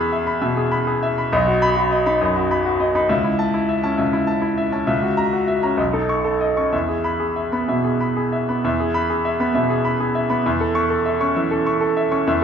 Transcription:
0.00 0.40 E2 medium
0.00 0.57 G#4 medium
0.00 0.12 E5 medium
0.00 0.27 B5 medium
0.12 0.36 E5 medium
0.27 0.51 B5 soft
0.42 0.66 B2 soft
0.42 0.66 E5 soft
0.57 0.82 G#4 medium
0.72 0.97 B5 medium
0.87 1.12 G#4 medium
1.03 1.27 E5 medium
1.18 1.33 B5 soft
1.33 2.18 B1 medium
1.33 1.56 D#5 medium
1.47 1.71 F#4 soft
1.62 1.86 B5 medium
1.76 2.00 F#4 medium
1.91 2.15 D#5 medium
2.06 2.30 D#4 soft
2.06 2.30 B5 medium
2.21 2.45 F#2 soft
2.21 2.45 D#5 medium
2.36 2.60 F#4 medium
2.51 2.75 B5 medium
2.65 2.89 F#4 soft
2.80 3.04 D#5 medium
2.95 3.10 D#4 soft
2.95 3.10 B5 medium
3.09 3.95 C#2 medium
3.09 3.33 E5 medium
3.25 3.48 E4 soft
3.39 3.63 A5 medium
3.54 3.77 E4 medium
3.69 3.92 E5 soft
3.83 4.07 C#4 soft
3.83 4.07 A5 medium
3.98 4.86 C#2 soft
3.98 4.22 E5 soft
4.13 4.37 E4 soft
4.27 4.52 A5 medium
4.42 4.66 E4 soft
4.57 4.82 E5 soft
4.72 4.88 C#4 soft
4.72 4.88 A5 soft
4.87 5.75 C#2 medium
4.87 5.12 E5 soft
5.02 5.27 F#4 soft
5.17 5.42 A#5 medium
5.33 5.57 F#4 soft
5.48 5.72 E5 soft
5.63 5.78 C#4 soft
5.63 5.78 A#5 soft
5.77 6.69 B1 soft
5.77 6.02 D#5 soft
5.93 6.18 D#4 soft
5.93 6.18 A4 soft
6.09 6.34 C#6 medium
6.24 6.50 A4 soft
6.41 6.66 D#5 soft
6.57 6.73 C#4 soft
6.57 6.73 C#6 soft
6.72 7.66 E2 soft
6.72 6.98 E5 soft
6.88 7.14 G#4 soft
7.04 7.30 B5 soft
7.20 7.46 G#4 soft
7.36 7.62 E5 soft
7.52 7.78 B3 soft
7.52 7.78 B5 soft
7.68 7.94 B2 soft
7.68 7.94 E5 soft
7.84 8.10 G#4 soft
8.01 8.26 B5 soft
8.17 8.43 G#4 soft
8.32 8.58 E5 soft
8.49 8.65 B3 soft
8.49 8.65 B5 soft
8.64 9.52 E2 medium
8.64 8.89 E5 soft
8.80 9.04 G#4 soft
8.94 9.19 B5 medium
9.10 9.34 G#4 soft
9.25 9.49 E5 soft
9.40 9.64 B3 soft
9.40 9.64 B5 soft
9.55 9.79 B2 soft
9.55 9.79 E5 soft
9.70 9.94 G#4 soft
9.85 10.09 B5 soft
10.00 10.25 G#4 soft
10.15 10.39 E5 soft
10.30 10.45 B3 soft
10.30 10.45 B5 soft
10.46 11.33 E2 medium
10.46 10.70 E5 soft
10.60 10.85 A4 soft
10.75 11.00 C#6 medium
10.90 11.14 A4 soft
11.05 11.30 E5 soft
11.20 11.45 C#4 soft
11.20 11.45 C#6 soft
11.36 11.60 E3 soft
11.36 11.60 E5 soft
11.51 11.76 A4 soft
11.66 11.91 C#6 medium
11.81 12.05 A4 soft
11.97 12.21 E5 medium
12.12 12.26 C#4 soft
12.12 12.26 C#6 soft
12.27 12.43 E2 medium
12.27 12.43 E5 medium

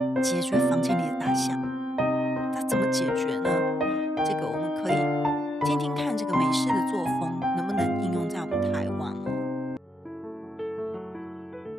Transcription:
0.00 0.16 C3 medium
0.00 0.49 G4 soft
0.16 0.52 C4 medium
0.16 0.38 C5 medium
0.53 0.89 C3 medium
0.53 1.96 B3 soft
0.53 1.96 F4 soft
0.53 0.86 D5 medium
0.89 1.25 C4 medium
0.89 1.22 F5 medium
1.26 1.62 C3 medium
1.26 1.99 G5 medium
1.63 1.98 C4 medium
1.98 2.35 C3 medium
1.98 2.35 C4 soft
1.98 3.41 D#4 soft
1.98 2.43 D#5 medium
2.36 2.72 C4 medium
2.72 3.08 C3 medium
2.72 3.09 C5 medium
3.08 3.44 C4 medium
3.08 3.41 A#4 medium
3.45 3.81 D#3 medium
3.45 4.86 C4 soft
3.45 3.80 D#4 soft
3.45 3.67 C5 medium
3.81 4.17 D#4 medium
3.81 4.03 D#5 medium
4.17 4.53 D#3 medium
4.17 4.90 G5 medium
4.54 4.89 D#4 medium
4.89 5.25 D3 medium
4.89 5.24 D4 soft
4.89 6.30 F4 soft
4.89 5.26 F5 medium
5.25 5.61 D4 medium
5.25 5.61 A5 medium
5.61 5.97 D3 medium
5.61 6.34 B5 medium
5.98 6.33 D4 medium
6.33 6.69 C3 medium
6.33 7.75 D#4 soft
6.33 7.75 G4 soft
6.33 6.70 C6 medium
6.70 7.05 C4 medium
6.70 7.06 A#5 medium
7.06 7.42 C3 medium
7.06 7.28 G#5 medium
7.42 7.77 C4 soft
7.42 7.69 G5 medium
7.71 7.79 G5 medium
7.78 8.14 G#2 medium
7.78 8.48 C4 soft
7.78 8.48 F4 soft
7.78 8.52 F5 medium
8.15 8.51 G#3 soft
8.51 8.89 G2 soft
8.51 9.24 B3 soft
8.51 9.24 F4 soft
8.51 8.97 D5 medium
8.89 9.26 G3 soft
9.26 9.77 C3 soft
9.26 9.77 C4 soft
9.26 9.77 D#4 soft
9.26 9.77 C5 soft

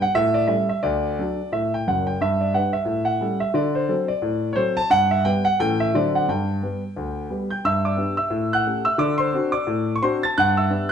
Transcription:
0.02 0.16 F#5 medium
0.15 0.44 A2 medium
0.15 0.36 E5 loud
0.34 0.49 D5 medium
0.47 0.67 G3 soft
0.47 0.67 C#4 soft
0.47 0.68 A4 soft
0.47 0.68 E5 medium
0.69 0.84 E5 medium
0.83 1.13 D2 medium
0.83 1.52 D5 medium
1.19 1.38 F#3 soft
1.19 1.38 D4 soft
1.19 1.38 A4 soft
1.52 1.81 A2 medium
1.52 1.73 E5 medium
1.74 1.87 G5 medium
1.87 2.14 F#1 medium
1.87 2.14 F#2 medium
1.87 2.07 F#5 medium
2.07 2.21 G5 medium
2.21 2.50 G2 medium
2.21 2.41 E5 medium
2.41 2.55 D5 medium
2.54 2.73 G3 soft
2.54 2.73 D4 soft
2.54 2.74 B4 soft
2.54 2.74 F#5 medium
2.73 3.08 E5 medium
2.85 3.16 A2 medium
3.05 3.41 F#5 medium
3.21 3.40 G3 soft
3.21 3.41 C#4 soft
3.21 3.41 A4 soft
3.40 3.55 E5 medium
3.54 3.84 D3 medium
3.54 3.76 D5 medium
3.75 4.10 C5 medium
3.89 4.08 F#3 soft
3.89 4.08 C4 soft
3.89 4.08 A4 soft
4.08 4.50 D5 medium
4.22 4.52 A2 medium
4.53 4.76 F#3 soft
4.53 4.76 C4 soft
4.53 4.76 A4 soft
4.53 4.77 C5 medium
4.53 4.59 C#5 medium
4.77 4.92 A5 loud
4.90 5.20 G2 medium
4.90 5.12 F#5 loud
5.11 5.26 E5 medium
5.25 5.44 G3 soft
5.25 5.44 B3 soft
5.25 5.45 B4 soft
5.25 5.46 G5 loud
5.45 5.60 F#5 loud
5.60 5.89 A2 medium
5.60 5.79 E3 soft
5.60 5.79 C#4 soft
5.60 5.79 A4 medium
5.60 5.80 G5 loud
5.80 5.94 E5 medium
5.94 6.23 D3 medium
5.94 6.13 F#3 soft
5.94 6.14 C4 soft
5.94 6.14 A4 soft
5.94 6.15 D5 medium
6.15 6.29 F#5 medium
6.28 6.57 G2 medium
6.28 7.30 G5 medium
6.63 6.81 G3 soft
6.63 6.81 B3 soft
6.63 6.82 G4 soft
6.97 7.25 D2 medium
7.30 7.49 G3 soft
7.30 7.49 B3 soft
7.30 7.50 G4 soft
7.50 7.64 G5 medium
7.50 7.64 G6 medium
7.65 7.93 G2 medium
7.65 7.84 E5 medium
7.65 7.84 E6 medium
7.85 8.17 D5 medium
7.85 8.18 D6 medium
7.97 8.16 B3 soft
7.97 8.16 D4 soft
7.97 8.16 G4 soft
8.17 8.49 E5 medium
8.17 8.51 E6 medium
8.30 8.60 A2 medium
8.53 8.85 F#5 medium
8.53 8.86 F#6 medium
8.66 8.85 A3 soft
8.66 8.85 C#4 soft
8.66 8.85 G4 soft
8.85 8.99 E5 medium
8.85 8.99 E6 medium
8.98 9.27 D3 medium
8.98 9.18 D5 medium
8.98 9.19 D6 medium
9.18 9.51 C5 medium
9.18 9.52 C6 medium
9.34 9.52 C4 soft
9.34 9.52 D4 soft
9.34 9.53 F#4 medium
9.52 9.91 D5 medium
9.52 9.94 D6 loud
9.67 9.96 A2 medium
9.96 10.02 C#6 medium
10.02 10.20 C4 soft
10.02 10.21 D4 medium
10.02 10.21 F#4 medium
10.02 10.21 C5 medium
10.02 10.22 C6 medium
10.23 10.36 A5 medium
10.23 10.36 A6 loud
10.38 10.65 G2 medium
10.38 10.56 F#5 medium
10.38 10.56 F#6 loud
10.57 10.88 E5 medium
10.57 10.90 E6 medium
10.70 10.88 B3 soft
10.70 10.88 D4 soft
10.70 10.89 G4 soft

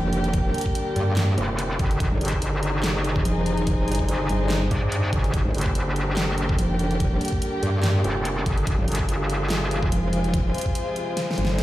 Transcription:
0.00 0.53 F1 loud
0.00 1.97 D3 medium
0.00 1.97 G3 medium
0.00 1.97 A#3 medium
0.00 2.00 D4 medium
0.00 1.97 G4 medium
0.00 2.00 G4 medium
0.00 3.22 A#4 medium
0.00 2.00 G5 medium
0.13 closed hi-hat medium
0.24 closed hi-hat soft
0.33 kick loud
0.33 closed hi-hat medium
0.54 closed hi-hat soft
0.58 closed hi-hat medium
0.61 closed hi-hat medium
0.66 kick medium
0.75 closed hi-hat medium
0.96 1.36 G2 loud
0.96 closed hi-hat medium
1.17 snare loud
1.17 clap medium
1.17 closed hi-hat medium
1.38 1.78 F1 loud
1.38 closed hi-hat medium
1.59 closed hi-hat medium
1.79 1.99 G1 loud
1.79 kick loud
1.79 closed hi-hat medium
1.91 closed hi-hat soft
2.00 2.10 G1 loud
2.00 5.30 C3 medium
2.00 5.30 D#3 medium
2.00 5.30 D#4 loud
2.00 5.34 D#4 medium
2.00 5.30 G#4 medium
2.00 kick loud
2.00 closed hi-hat medium
2.12 2.20 G1 loud
2.21 2.40 G1 loud
2.21 closed hi-hat soft
2.25 closed hi-hat medium
2.28 5.34 G#4 medium
2.28 closed hi-hat medium
2.33 kick medium
2.42 3.24 G1 loud
2.42 6.37 C5 medium
2.42 closed hi-hat medium
2.63 closed hi-hat medium
2.81 5.33 G#5 medium
2.81 snare loud
2.81 clap medium
2.81 closed hi-hat medium
3.04 closed hi-hat medium
3.16 kick loud
3.25 3.86 F1 loud
3.25 closed hi-hat medium
3.46 closed hi-hat medium
3.58 closed hi-hat soft
3.67 kick loud
3.67 closed hi-hat medium
3.88 4.07 G1 medium
3.88 closed hi-hat soft
3.92 closed hi-hat medium
3.95 closed hi-hat medium
3.99 kick medium
4.08 4.28 G1 loud
4.08 closed hi-hat medium
4.29 4.70 G1 loud
4.29 closed hi-hat soft
4.50 snare loud
4.50 clap medium
4.50 closed hi-hat medium
4.71 5.11 G2 loud
4.71 kick medium
4.71 closed hi-hat medium
4.92 closed hi-hat medium
5.13 5.32 G1 loud
5.13 kick loud
5.13 closed hi-hat medium
5.24 closed hi-hat soft
5.33 5.43 G1 medium
5.33 8.64 D3 medium
5.33 8.64 G3 medium
5.33 8.64 A#3 medium
5.33 9.24 D4 medium
5.33 8.64 G4 medium
5.33 kick loud
5.33 closed hi-hat medium
5.40 8.67 G4 medium
5.45 5.53 G#1 loud
5.54 5.74 G1 medium
5.54 closed hi-hat soft
5.58 closed hi-hat medium
5.61 closed hi-hat medium
5.66 kick medium
5.75 6.57 G1 loud
5.75 closed hi-hat medium
5.90 10.01 A#4 medium
5.96 closed hi-hat medium
6.17 snare loud
6.17 clap medium
6.17 closed hi-hat medium
6.23 8.67 G5 medium
6.38 closed hi-hat soft
6.49 kick loud
6.58 7.20 F1 loud
6.58 closed hi-hat medium
6.79 closed hi-hat medium
6.91 closed hi-hat soft
7.00 kick loud
7.00 closed hi-hat medium
7.21 closed hi-hat medium
7.25 closed hi-hat medium
7.28 closed hi-hat medium
7.33 kick medium
7.42 closed hi-hat medium
7.63 8.03 G2 loud
7.63 closed hi-hat medium
7.84 snare loud
7.84 clap medium
7.84 closed hi-hat medium
8.04 8.45 F1 loud
8.04 closed hi-hat medium
8.25 closed hi-hat medium
8.46 8.65 G1 loud
8.46 kick loud
8.46 closed hi-hat medium
8.58 closed hi-hat soft
8.67 8.77 G1 loud
8.67 11.63 C3 medium
8.67 11.63 F3 medium
8.67 11.63 G#3 medium
8.67 11.63 F4 medium
8.67 kick loud
8.67 closed hi-hat medium
8.78 8.86 G1 loud
8.84 9.07 G1 loud
8.84 11.63 G#4 medium
8.88 closed hi-hat medium
8.92 closed hi-hat medium
8.95 closed hi-hat medium
8.99 kick medium
9.09 9.90 G1 loud
9.09 closed hi-hat medium
9.23 11.63 G#5 medium
9.30 closed hi-hat medium
9.35 11.63 C5 medium
9.50 snare loud
9.50 clap medium
9.50 closed hi-hat medium
9.71 closed hi-hat medium
9.83 kick loud
9.92 10.53 F1 loud
9.92 closed hi-hat medium
10.13 closed hi-hat medium
10.24 closed hi-hat soft
10.34 kick loud
10.34 closed hi-hat medium
10.54 closed hi-hat medium
10.58 closed hi-hat medium
10.61 closed hi-hat medium
10.66 kick medium
10.75 closed hi-hat medium
10.96 closed hi-hat medium
11.17 snare medium
11.17 closed hi-hat medium
11.31 snare medium
11.38 11.63 G1 medium
11.38 closed hi-hat medium
11.45 snare medium
11.59 snare medium
11.59 closed hi-hat medium

